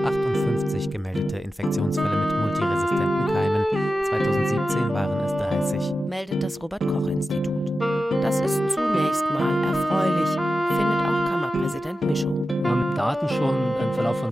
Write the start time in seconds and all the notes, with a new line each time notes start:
Already playing: D3 G3 C4 F4 G4 A#4
0.33 D3 G3 C4 F4 A#4
0.98 F4 A#4
1.14 D3 G3 C4 F4 A#4
1.31 F4 A#4
1.63 D3 G3 C4 F4 A4
1.97 D#4
2.12 D#3 G3 C4 F4 A#4
2.61 F4
2.91 D3 G3 C4 F4 G4
3.27 A4
3.57 F4 G4
3.72 D3 G3 C4 F4 G4 A4
3.89 F4 C5
4.20 D3 G3 C4 F4 C5
4.58 F4
4.69 D3 G3 C4 F4 A#4
4.89 D4
5.51 D3 G3 C4 F4 C5
6.17 F4 G4
6.31 D3 G3 C4 F4 A#4
6.48 F4 A#4
6.81 D3 G3 C4 F4 A4
7.30 D3 G3 C4 F4 C5
7.81 A#3
8.11 D3 G3 C4 F4 A#4
8.45 G4
8.76 D#4 F4 G4
8.93 D3 G3 C4 F4 G4
9.08 F4 A#4
9.39 D3 G3 C4 F4 A#4
9.73 D#4
9.90 D#3 G3 C4 F4 A#4
10.38 F4
10.70 D3 G3 C4 F4 A#4
11.36 F4 A4
11.53 D3 G3 C4 F4 G4
11.69 F4 A#4
12.02 D3 G3 C4 F4 A#4
12.49 D3 G3 C4 F4 C5
12.64 F4
12.98 D4
13.30 D3 G3 C4 F4 A#4
13.79 D3 G3 C4 F4 A#4
13.97 C4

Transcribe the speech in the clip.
58 gemeldete Infektionsfälle mit multiresistenten Keimen. 2017 waren es 30. Meldet das Robert Koch Institut. Das ist zunächst mal erfreulich, findet auch Kammerpräsident Mischow. Wir haben Daten schon im Verlauf von